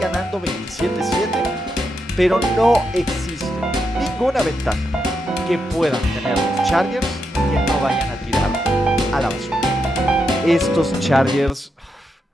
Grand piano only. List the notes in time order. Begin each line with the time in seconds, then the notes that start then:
Already playing: F#3 C4 E4
0.02 E5
0.15 F#5
0.79 A3 B3 F4 F5
1.00 G5
1.13 A5
1.32 A3 B3 F4 G5
1.46 F5
2.30 A3 A#3 F4 F5
2.44 G5
2.64 G5
3.41 F#3 C4 E4
3.63 F5
3.76 F#5
3.95 F#3 C4 E4 F#5
4.94 F5
5.06 F#5
5.26 F#3 C4 E4 F#5
6.24 G3 B3 C#4 F5
6.37 G5
6.59 G5
6.69 G3 B3 C#4
7.35 G3 B3 C#4 A5
7.56 F5
7.70 G5
7.89 G5
8.33 A5
8.54 F5
8.65 F3 A3 B3 G5
8.86 G5
9.52 A5
9.64 G5
9.85 F5
9.96 E3 F#3 C4 F#5
10.08 G5
10.20 F#5
10.29 E5
10.50 C#5
10.62 C#3 G3 B3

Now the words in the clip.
ganando 27-7, pero no existe ninguna ventaja que puedan tener los Chargers que no vayan a tirar a la basura. Estos Chargers,